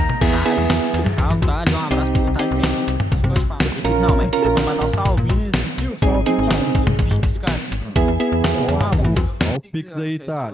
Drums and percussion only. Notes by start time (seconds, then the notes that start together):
0.09 mid tom
0.21 kick, closed hi-hat, crash
0.46 closed hi-hat
0.70 snare, closed hi-hat
0.94 closed hi-hat
1.06 mid tom
1.18 kick, closed hi-hat
1.30 mid tom
1.42 kick, closed hi-hat, cowbell
1.67 snare, closed hi-hat
1.91 closed hi-hat
2.15 kick, closed hi-hat
2.39 closed hi-hat
2.63 snare, closed hi-hat
2.88 closed hi-hat
3.00 mid tom
3.12 kick, closed hi-hat
3.24 mid tom
3.36 kick, closed hi-hat, cowbell
3.60 snare, closed hi-hat
3.85 closed hi-hat
4.09 kick, closed hi-hat
4.33 closed hi-hat
4.57 snare, closed hi-hat
4.81 closed hi-hat
4.93 mid tom
5.05 kick, closed hi-hat
5.17 mid tom
5.29 kick, closed hi-hat, cowbell
5.54 snare, closed hi-hat
5.78 closed hi-hat
6.02 kick, closed hi-hat
6.26 closed hi-hat
6.50 snare, closed hi-hat
6.75 kick, closed hi-hat
6.87 mid tom
6.99 kick, closed hi-hat
7.11 mid tom
7.23 kick, closed hi-hat
7.47 snare, closed hi-hat
7.72 closed hi-hat
7.96 kick, closed hi-hat
8.20 closed hi-hat
8.44 snare, closed hi-hat
8.68 closed hi-hat
8.81 mid tom
8.92 kick, closed hi-hat
9.04 mid tom
9.16 kick, closed hi-hat, cowbell
9.41 snare, closed hi-hat